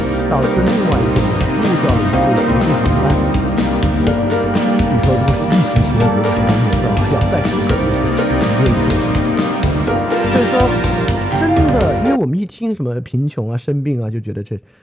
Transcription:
0.00 0.41 C2 medium
0.00 4.02 C3 medium
0.00 0.38 G3 medium
0.00 9.83 G3 medium
0.00 7.65 A#3 medium
0.00 0.38 C4 medium
0.00 0.38 D#4 medium
0.00 4.02 D#4 medium
0.00 0.38 A#4 medium
0.00 1.85 D5 medium
0.19 closed hi-hat medium
0.43 1.29 G3 medium
0.43 1.29 C4 medium
0.43 1.29 D#4 medium
0.43 1.30 A#4 medium
0.43 clap medium
0.43 closed hi-hat medium
0.56 0.65 C2 medium
0.68 snare loud
0.68 clap medium
0.68 closed hi-hat medium
0.92 1.10 C2 medium
0.92 kick medium
0.92 closed hi-hat medium
1.16 1.34 A#1 medium
1.16 kick medium
1.16 closed hi-hat loud
1.40 kick medium
1.40 closed hi-hat medium
1.64 snare loud
1.64 clap medium
1.64 closed hi-hat medium
1.89 2.07 G1 medium
1.89 4.04 C4 medium
1.89 kick medium
1.89 open hi-hat medium
2.12 2.22 C2 loud
2.12 2.34 G3 medium
2.12 2.34 C4 medium
2.12 2.34 D#4 medium
2.12 2.35 F4 medium
2.12 closed hi-hat medium
2.36 3.23 G3 medium
2.36 3.23 C4 medium
2.36 3.23 D#4 medium
2.36 3.23 A#4 medium
2.36 clap medium
2.36 closed hi-hat medium
2.49 2.67 C2 medium
2.61 snare loud
2.61 clap medium
2.61 closed hi-hat medium
2.86 3.04 D2 medium
2.86 kick medium
2.86 closed hi-hat medium
3.10 3.28 D2 medium
3.10 kick medium
3.10 closed hi-hat loud
3.34 3.52 C2 medium
3.34 kick medium
3.34 closed hi-hat medium
3.58 3.76 C2 medium
3.58 snare loud
3.58 clap medium
3.58 closed hi-hat medium
3.83 4.01 D2 medium
3.83 kick medium
3.83 open hi-hat medium
4.06 4.34 G1 loud
4.06 4.28 G3 medium
4.06 4.28 A#3 medium
4.06 4.28 D4 medium
4.06 4.28 A#4 medium
4.06 11.77 D5 medium
4.06 kick loud
4.06 closed hi-hat medium
4.30 5.16 G3 medium
4.30 5.16 A#3 medium
4.30 5.16 D4 medium
4.30 5.17 A#4 medium
4.30 clap medium
4.30 closed hi-hat medium
4.43 4.52 G1 medium
4.55 snare loud
4.55 clap medium
4.55 closed hi-hat medium
4.79 4.97 F1 medium
4.79 kick medium
4.79 closed hi-hat medium
5.03 5.21 G1 medium
5.03 kick medium
5.03 closed hi-hat loud
5.28 kick medium
5.28 closed hi-hat medium
5.51 snare loud
5.51 clap medium
5.51 closed hi-hat medium
5.76 5.94 D2 medium
5.76 kick medium
5.76 open hi-hat medium
5.99 6.09 G1 medium
5.99 6.21 G3 medium
5.99 6.21 A#3 medium
5.99 6.21 D4 medium
5.99 6.22 A4 medium
5.99 closed hi-hat medium
6.24 7.10 G3 medium
6.24 7.10 A#3 medium
6.24 7.10 D4 medium
6.24 7.10 A#4 medium
6.24 clap medium
6.24 closed hi-hat medium
6.36 6.54 A#1 medium
6.48 snare loud
6.48 clap medium
6.48 closed hi-hat medium
6.73 6.91 A#1 medium
6.73 kick medium
6.73 closed hi-hat medium
6.97 7.15 G1 loud
6.97 kick medium
6.97 closed hi-hat loud
7.21 7.39 G1 medium
7.21 kick medium
7.21 closed hi-hat medium
7.45 7.63 G1 medium
7.45 snare loud
7.45 clap medium
7.45 closed hi-hat medium
7.69 8.15 C2 loud
7.69 9.85 C3 medium
7.69 8.12 G3 medium
7.69 9.85 A#3 medium
7.69 8.12 C4 medium
7.69 9.85 D#4 medium
7.69 8.12 D#4 medium
7.69 8.13 A#4 loud
7.69 kick loud
7.69 open hi-hat medium
7.94 closed hi-hat medium
8.17 9.03 G3 medium
8.17 9.03 C4 medium
8.17 9.04 D#4 medium
8.17 9.04 A#4 medium
8.17 clap medium
8.17 closed hi-hat medium
8.30 8.39 C2 medium
8.42 snare loud
8.42 clap medium
8.42 closed hi-hat medium
8.66 8.84 C2 medium
8.66 kick medium
8.66 closed hi-hat medium
8.90 9.08 A#1 loud
8.90 kick medium
8.90 closed hi-hat loud
9.15 kick medium
9.15 closed hi-hat medium
9.38 snare loud
9.38 clap medium
9.38 closed hi-hat medium
9.63 9.81 D2 medium
9.63 kick medium
9.63 open hi-hat medium
9.86 9.96 G1 loud
9.86 10.08 G3 medium
9.86 11.79 G3 medium
9.86 10.08 D4 medium
9.86 11.79 F4 medium
9.86 10.09 F4 medium
9.86 11.79 A#4 medium
9.86 10.09 A#4 medium
9.86 11.79 A5 medium
9.86 closed hi-hat medium
10.11 10.97 G3 medium
10.11 10.97 D4 medium
10.11 10.97 F4 medium
10.11 10.97 A#4 medium
10.11 clap medium
10.11 closed hi-hat medium
10.24 10.42 G1 medium
10.35 snare loud
10.35 clap medium
10.35 closed hi-hat medium
10.60 10.78 A#1 medium
10.60 kick medium
10.60 closed hi-hat medium
10.84 11.02 A#1 medium
10.84 kick medium
10.84 closed hi-hat loud
11.08 11.26 G1 medium
11.08 11.31 A#5 medium
11.08 kick medium
11.08 closed hi-hat medium
11.32 11.51 G1 medium
11.32 11.47 G5 medium
11.32 clap medium
11.32 high tom medium
11.48 11.63 F5 medium
11.56 11.75 D2 medium
11.56 mid tom medium
11.65 11.80 D5 medium
11.69 floor tom medium
11.80 11.99 G1 loud
11.80 12.02 G3 medium
11.80 12.02 D4 medium
11.80 12.02 F4 medium
11.80 12.02 A#4 medium
11.80 kick loud
11.80 closed hi-hat medium
12.04 12.17 G3 medium
12.04 12.17 D4 medium
12.04 12.17 F4 medium
12.04 12.17 A#4 medium
12.04 closed hi-hat medium

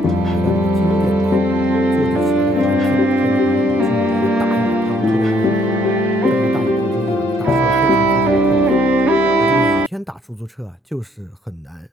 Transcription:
0.03 2.54 F2 soft
0.03 1.34 G3 medium
0.03 5.03 F4 soft
0.03 2.57 A4 soft
0.03 2.58 C5 soft
0.47 1.16 G3 soft
0.91 1.59 A4 soft
1.32 2.00 G3 soft
1.32 2.17 C4 medium
1.74 2.41 A4 soft
2.15 2.56 D4 medium
2.15 2.58 F4 soft
2.57 4.99 G2 medium
2.57 3.82 C4 medium
2.57 7.47 G4 soft
2.57 5.04 D5 soft
2.99 3.65 G3 soft
3.39 4.05 G4 soft
3.80 4.46 G3 soft
3.80 5.02 A#3 medium
4.22 4.87 G4 soft
4.63 5.04 F4 soft
5.03 7.43 A2 medium
5.03 6.26 A3 medium
5.03 7.44 F4 soft
5.03 9.86 C5 medium
5.44 6.09 G3 soft
5.85 6.49 G4 soft
6.24 6.90 G3 soft
6.24 6.65 C4 medium
6.66 7.31 G4 medium
7.08 7.48 F4 soft
7.47 9.86 C2 medium
7.47 9.86 D4 medium
7.47 8.28 E4 loud
7.47 9.86 G4 medium
7.89 8.54 G3 medium
8.27 8.70 D4 medium
8.27 8.94 G4 medium
8.69 9.35 G3 medium
8.69 9.10 C4 medium
9.09 9.86 E4 loud
9.09 9.75 G4 medium
9.51 9.86 D4 medium

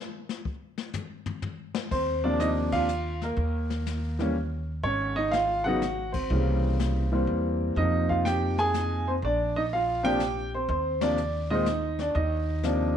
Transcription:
0.29 snare medium
0.45 kick medium
0.78 snare soft
0.93 floor tom medium
0.93 hi-hat pedal medium
1.26 floor tom medium
1.42 floor tom loud
1.75 snare loud
1.91 3.34 D#2 medium
1.91 2.23 C4 medium
1.91 2.25 C5 medium
1.91 brush sweep soft
1.91 kick medium
1.91 crash medium
2.24 2.86 C3 medium
2.24 2.86 F3 medium
2.24 2.87 A#3 medium
2.24 2.87 D4 medium
2.24 2.39 D5 medium
2.40 2.49 D#4 medium
2.40 2.47 D#5 medium
2.40 snare medium
2.40 hi-hat pedal medium
2.72 3.19 F4 medium
2.72 3.23 F5 loud
2.72 kick medium
2.72 ride medium
2.89 hi-hat pedal medium
3.22 4.17 A#3 medium
3.22 4.16 A#4 medium
3.22 snare soft
3.37 4.79 D#2 medium
3.37 brush sweep soft
3.70 snare soft
3.86 snare medium
3.86 hi-hat pedal medium
4.19 4.34 E3 medium
4.19 4.34 G3 medium
4.19 4.34 A#3 medium
4.19 4.35 C#4 medium
4.19 snare soft
4.83 6.26 G#1 medium
4.83 5.15 C#4 medium
4.83 5.17 C#5 medium
4.83 brush sweep soft
5.16 5.33 D#4 medium
5.16 5.33 D#5 medium
5.31 5.62 F5 medium
5.31 snare medium
5.31 hi-hat pedal medium
5.36 5.64 F4 medium
5.64 5.80 C#3 medium
5.64 5.81 F#3 medium
5.64 5.81 B3 medium
5.64 5.81 D#4 medium
5.64 6.12 F#4 medium
5.64 6.10 F#5 medium
5.82 snare medium
5.82 hi-hat pedal medium
6.12 7.08 C4 medium
6.12 7.07 C5 medium
6.12 kick medium
6.12 ride medium
6.30 7.24 C2 medium
6.30 7.06 C#3 medium
6.30 7.05 E3 soft
6.30 7.06 G3 soft
6.30 7.06 A#3 soft
6.30 brush sweep soft
6.79 snare medium
6.79 hi-hat pedal medium
7.12 7.74 E3 medium
7.12 7.74 G3 medium
7.12 7.74 A#3 medium
7.12 7.74 C4 medium
7.27 7.73 E2 medium
7.76 9.19 F2 medium
7.76 9.13 C3 medium
7.76 9.13 F3 medium
7.76 9.14 A#3 soft
7.76 9.14 D#4 medium
7.76 8.07 D#5 medium
7.76 brush sweep soft
8.09 8.25 F4 medium
8.09 8.26 F5 medium
8.09 kick soft
8.25 8.57 G4 medium
8.25 8.55 G5 medium
8.25 snare medium
8.25 hi-hat pedal medium
8.58 9.04 G#4 medium
8.58 9.09 G#5 medium
8.58 snare soft
8.74 snare medium
8.74 hi-hat pedal medium
9.07 9.14 C4 medium
9.07 9.12 C5 medium
9.22 10.65 A#1 medium
9.22 9.57 D5 medium
9.22 brush sweep soft
9.26 9.55 D4 medium
9.56 9.63 D#4 medium
9.56 9.61 D#5 medium
9.73 10.04 F4 medium
9.73 10.06 F5 medium
10.03 10.19 C3 medium
10.03 10.19 F3 medium
10.03 10.19 A#3 medium
10.03 10.20 D4 medium
10.03 10.51 G4 medium
10.03 10.50 G5 loud
10.20 snare medium
10.20 hi-hat pedal medium
10.54 10.70 C4 medium
10.54 10.68 C5 medium
10.69 12.11 D#2 medium
10.69 11.01 C4 medium
10.69 11.03 C5 medium
10.69 brush sweep soft
11.01 11.17 C3 medium
11.01 11.17 F3 medium
11.01 11.17 A#3 medium
11.01 11.17 D4 medium
11.01 11.52 D5 medium
11.01 snare medium
11.01 ride medium
11.18 hi-hat pedal soft
11.50 11.65 A#2 medium
11.50 11.65 D#3 medium
11.50 11.66 G#3 medium
11.50 11.66 C4 medium
11.50 11.97 D#4 medium
11.50 11.96 D#5 medium
11.66 snare medium
11.66 hi-hat pedal medium
11.99 12.12 D4 medium
11.99 12.09 D5 medium
11.99 snare soft
12.11 12.15 D5 medium
12.15 12.97 D#2 medium
12.15 12.97 D#4 medium
12.15 12.97 D#5 medium
12.15 brush sweep soft
12.63 12.93 C3 medium
12.63 12.94 F3 medium
12.63 12.94 A#3 medium
12.63 12.94 D4 medium
12.63 snare medium
12.63 hi-hat pedal medium

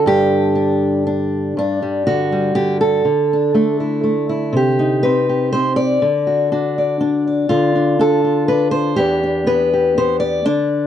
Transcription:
0.00 1.56 D3 medium
0.00 0.55 D4 soft
0.06 1.52 G2 medium
0.06 1.56 G4 loud
0.55 1.05 D4 soft
1.07 1.53 D4 medium
1.57 3.02 G2 medium
1.57 2.06 D4 medium
1.82 2.31 G3 soft
2.07 2.54 D3 soft
2.07 3.05 F#4 medium
2.32 3.06 G3 soft
2.55 3.04 D3 medium
2.55 2.80 G4 medium
2.81 3.79 A4 medium
3.05 5.02 D3 medium
3.33 3.55 D4 soft
3.54 4.02 A3 medium
3.54 4.56 D4 soft
3.80 4.28 E4 soft
4.04 4.50 A3 medium
4.29 4.54 E4 soft
4.53 5.98 C3 medium
4.53 5.28 G4 medium
4.79 5.99 D#4 soft
5.03 5.53 C4 medium
5.03 5.52 B4 medium
5.29 5.99 G4 soft
5.53 5.99 C4 medium
5.53 5.76 C5 medium
5.76 6.75 D5 medium
6.02 7.49 D3 medium
6.27 6.51 F#4 soft
6.52 7.00 D4 medium
6.52 7.48 F#4 soft
6.78 7.27 D5 soft
7.01 7.75 D4 medium
7.27 8.00 D5 soft
7.49 8.98 D3 medium
7.49 8.23 F4 medium
7.75 7.99 D4 soft
7.99 8.49 D4 medium
7.99 8.48 A4 medium
8.24 8.96 F4 soft
8.48 8.99 D4 medium
8.48 8.71 B4 medium
8.71 8.97 C5 medium
8.96 10.45 E2 medium
8.96 9.45 B3 soft
8.96 9.23 D4 soft
8.96 9.71 G4 medium
9.23 10.45 D4 soft
9.46 9.96 B3 medium
9.46 9.97 B4 medium
9.73 10.44 G4 soft
9.98 10.44 B3 medium
9.98 10.19 C5 medium
10.20 10.45 D5 medium
10.45 10.86 D3 medium
10.45 10.86 D4 medium

